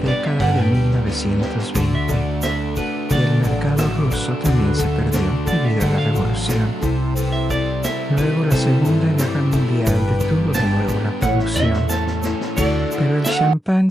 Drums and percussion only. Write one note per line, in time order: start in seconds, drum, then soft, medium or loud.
0.06 kick medium
0.06 open hi-hat medium
0.40 kick loud
0.40 open hi-hat medium
0.58 snare soft
0.74 open hi-hat medium
0.91 snare soft
1.08 snare medium
1.41 snare medium
1.59 snare medium
1.75 kick loud
1.75 open hi-hat medium
1.75 shaker loud
2.09 kick medium
2.09 open hi-hat medium
2.09 shaker medium
2.42 snare loud
2.42 open hi-hat medium
2.42 shaker medium
2.76 kick medium
2.76 open hi-hat medium
2.76 shaker medium
3.10 kick loud
3.10 open hi-hat medium
3.10 shaker medium
3.44 open hi-hat medium
3.44 shaker medium
3.78 snare loud
3.78 open hi-hat medium
3.78 shaker medium
4.11 kick medium
4.11 open hi-hat medium
4.11 shaker medium
4.45 kick loud
4.45 open hi-hat medium
4.45 shaker loud
4.79 kick medium
4.79 open hi-hat medium
4.79 shaker medium
5.13 snare loud
5.13 open hi-hat medium
5.13 shaker loud
5.47 kick medium
5.47 open hi-hat medium
5.47 shaker medium
5.81 kick loud
5.81 open hi-hat medium
5.81 shaker medium
5.99 snare soft
6.15 open hi-hat medium
6.15 shaker medium
6.49 snare loud
6.49 open hi-hat medium
6.49 shaker medium
6.83 kick loud
6.83 open hi-hat medium
6.83 shaker medium
7.17 open hi-hat medium
7.17 shaker medium
7.50 kick medium
7.50 open hi-hat medium
7.50 shaker medium
7.84 snare loud
7.84 open hi-hat medium
7.84 shaker medium
8.18 kick medium
8.18 open hi-hat medium
8.18 shaker medium
8.51 kick loud
8.51 open hi-hat medium
8.51 shaker medium
8.85 open hi-hat medium
8.85 shaker medium
9.19 snare loud
9.19 open hi-hat medium
9.19 shaker loud
9.52 kick medium
9.52 open hi-hat medium
9.52 shaker medium
9.86 kick loud
9.86 open hi-hat medium
9.86 shaker loud
10.20 kick medium
10.20 open hi-hat medium
10.20 shaker medium
10.54 snare loud
10.54 open hi-hat medium
10.54 shaker loud
10.88 kick medium
10.88 open hi-hat medium
10.88 shaker medium
11.22 kick loud
11.22 snare medium
11.22 shaker loud
11.39 snare medium
11.55 snare medium
11.55 shaker medium
11.73 snare medium
11.89 snare loud
11.89 shaker loud
12.07 snare medium
12.23 snare medium
12.23 shaker medium
12.41 snare medium
12.57 kick loud
12.57 crash loud
12.57 crash medium
12.57 shaker loud
12.91 crash medium
12.91 shaker medium
13.25 snare loud
13.25 crash medium
13.25 shaker loud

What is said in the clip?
década de 1920 y el mercado ruso también se perdió debido a la revolución. Luego la Segunda Guerra Mundial detuvo de nuevo la producción, pero el champán